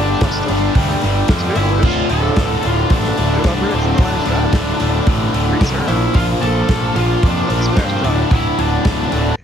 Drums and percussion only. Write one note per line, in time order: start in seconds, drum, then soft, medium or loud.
0.21 kick loud
0.21 snare loud
0.21 open hi-hat medium
0.48 open hi-hat medium
0.75 kick loud
0.75 open hi-hat medium
0.89 snare soft
1.01 open hi-hat medium
1.28 kick loud
1.28 snare loud
1.28 open hi-hat medium
1.56 open hi-hat medium
1.83 kick loud
1.83 crash loud
2.09 open hi-hat medium
2.36 kick loud
2.36 snare loud
2.36 open hi-hat medium
2.63 open hi-hat medium
2.90 kick loud
2.90 open hi-hat medium
3.04 snare soft
3.18 open hi-hat medium
3.44 kick loud
3.44 snare loud
3.44 open hi-hat medium
3.71 open hi-hat medium
3.98 kick loud
3.98 open hi-hat medium
4.26 open hi-hat medium
4.53 kick loud
4.53 snare loud
4.53 open hi-hat medium
4.80 open hi-hat medium
5.07 kick loud
5.07 open hi-hat medium
5.34 open hi-hat medium
5.61 kick loud
5.61 snare loud
5.61 open hi-hat medium
5.88 open hi-hat medium
6.14 kick loud
6.14 open hi-hat medium
6.43 open hi-hat medium
6.69 kick loud
6.69 snare loud
6.69 open hi-hat medium
6.96 open hi-hat medium
7.23 kick loud
7.23 open hi-hat medium
7.50 open hi-hat medium
7.77 kick loud
7.77 snare loud
7.77 open hi-hat medium
8.04 open hi-hat medium
8.31 kick loud
8.31 open hi-hat medium
8.59 open hi-hat medium
8.85 kick loud
8.85 snare loud
8.85 open hi-hat medium
9.12 open hi-hat medium